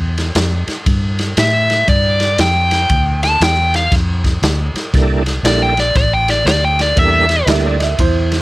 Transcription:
Already playing: E2
0.18 snare, ride
0.35 F2, snare, ride
0.67 muted fingered electric bass stroke, snare, ride
0.86 G2, kick, ride
1.19 snare, ride
1.37 A2 E5, snare, ride
1.70 snare, ride
1.88 G2 D5, kick, ride
2.20 snare, ride
2.38 F2 G5, snare, ride
2.71 snare, ride
2.90 D2, kick, ride
3.23 A5, snare, ride
3.40 E2 G5, snare, ride
3.74 F5, snare, ride
3.92 F2, kick, snare, ride
4.24 kick, snare, ride
4.42 D2, snare, ride
4.74 muted fingered electric bass stroke, snare, ride
4.93 C2 G3 A#3 D4 E4 A4, kick, snare, ride
5.26 snare, ride
5.43 A#1 G3 A#3 D4 E4 A4 D5, snare, ride
5.62 G5
5.77 D5, snare, ride
5.95 A1 D5, kick, snare, ride
6.13 G5
6.28 D5, snare, ride
6.45 D2 D5, snare, ride
6.65 G5
6.79 D5, snare, ride
6.96 E2 G3 A#3 D4 E4 A4 E5, kick, ride
7.29 snare, ride
7.46 D2 G3 A#3 D4 E4 A4 D#5, snare, ride
7.50 E5
7.65 D5
7.79 D#5, snare, ride
7.83 E5
7.99 E2 E4 C5, kick, ride
8.32 snare, ride

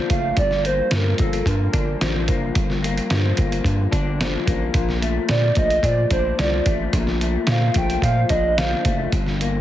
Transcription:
Already playing: A#2 F3 D4
0.09 F#1 A3 F5, kick, closed hi-hat
0.36 G1 G2 D5, kick, closed hi-hat
0.51 snare
0.63 A#3 C5, closed hi-hat
0.91 G2 F3 A#4, snare, closed hi-hat
1.18 G1 A#3 A4, kick, closed hi-hat
1.33 closed hi-hat
1.46 G2 D3 A#4, kick, closed hi-hat
1.73 G1 D4, kick, closed hi-hat
2.00 A1 F3, snare, closed hi-hat
2.28 F#1 A#3, kick, closed hi-hat
2.55 G1 G2, kick, closed hi-hat
2.70 snare
2.82 A#3, closed hi-hat
2.97 closed hi-hat
3.10 G2 F3, snare, closed hi-hat
3.37 G1 A#3, kick, closed hi-hat
3.52 closed hi-hat
3.64 G2 D3, kick, closed hi-hat
3.91 G1 D4, kick, closed hi-hat
4.19 F3, snare, closed hi-hat
4.46 A1 A#3, kick, closed hi-hat
4.74 A#1 A#2, kick, closed hi-hat
4.89 snare
5.02 A3, closed hi-hat
5.29 A#2 F3 D5, snare, closed hi-hat
5.55 A#1 A3 D#5, kick, closed hi-hat
5.70 closed hi-hat
5.83 A#2 F3 D5, kick, closed hi-hat
6.11 A#1 D4 C5, kick, closed hi-hat
6.39 C2 F3 D5, snare, closed hi-hat
6.66 A1 A3, kick, closed hi-hat
6.93 A#1 A#2, kick, closed hi-hat
7.07 snare
7.21 A3, closed hi-hat
7.47 A#2 F3 F5, snare, closed hi-hat
7.74 A#1 A3 G5, kick, closed hi-hat
7.90 closed hi-hat
8.02 A#2 F3 F5, kick, closed hi-hat
8.29 A#1 D4 D#5, kick, closed hi-hat
8.57 F3 F5, snare, closed hi-hat
8.85 F#1 A3, kick, closed hi-hat
9.12 G1 G2, kick, closed hi-hat
9.26 snare
9.40 A#3, closed hi-hat

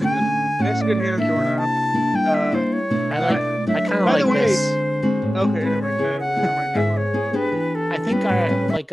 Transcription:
Already playing: D3
0.01 A3 C#4 F#4 G#5
0.21 A3 C#4 F#4
0.59 A2 A3 C#4 F#4 F#5
0.81 D5
1.00 C#5
1.17 A#3 D4 E4 E5
1.36 C3
1.58 A5
1.94 A#3 D4 E4
2.13 G3 G5
2.34 E5
2.52 A#3 D4 E4 C5
2.73 C#5
2.90 B2 A3 D4 E4
3.11 F#5
3.29 A3 D4 E4 D5
3.67 F#3 A3 D4 E4 E5
3.88 B4
4.06 A3 D4 E4 C#5
4.25 G#3 C4 F#4 C5
4.44 D3
5.02 G#3 C4 F#4
5.22 A2
5.41 G#3 C4 F#4
5.60 G#3 C4 F#4 B4
5.82 C#5
5.98 C#3 B3 E4 G#4
6.20 F#5
6.36 B3 E4 G#4
6.74 G#2 B3 E4 G#4 E5
6.97 C#5
7.13 B3 E4 G#4
7.33 B3 D4 G4 B4
7.52 E3
7.75 A4
8.10 G3 B3 C#4 B4
8.29 A2
8.48 G3 B3 C#4
8.68 G3 B3 C#4 E5

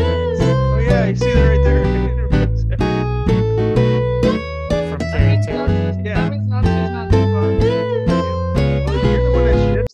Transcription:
Already playing: E2 F3 C4 E4 A4 B4
0.38 C2 F3 C4 E4 A4 C5
0.78 B4
0.87 B1 D3 F#3 B3 D4 G4 D5
1.21 B4
1.34 C#2 D3 F#3 B3 D4 G4
1.66 B3 D4 G4
1.82 B1 D3 F#3 B3 D4 G4
2.30 A1 D3 F#3 B3 D4 G4
2.79 B1 B2 F#3 A3 D#4 F#4 G#4
3.26 A1 B2 F#3 A3 D#4 F#4 A4
3.58 A3 D#4 F#4
3.75 B1 B2 F#3 A3 D#4 F#4 B4
4.23 D#2 B2 F#3 A3 D#4 F#4 C#5
4.70 E2 E3 B3 D4 G#4 D5
5.00 E5
5.19 G#2 E3 B3 D4 G#4
5.49 B3 D4 G#4, muted upright bass stroke
5.67 F#2 E3 B3 D4 G#4
6.15 G#2 E3 B3 D4 G#4
6.62 F2 F3 C4 E4 G4 A4
7.10 G2 F3 C4 E4 A4
7.41 C4 E4 A4
7.58 A2 F3 C4 E4 A4 B4
8.06 F2 F3 C4 E4 A4 C5
8.55 C#2 C#3 G#3 B3 F4 G#4 C#5
8.87 B4
9.02 B1 C#3 G#3 B3 F4 G#4
9.34 B3 F4 G#4
9.51 G#1 C#3 G#3 B3 F4 G#4

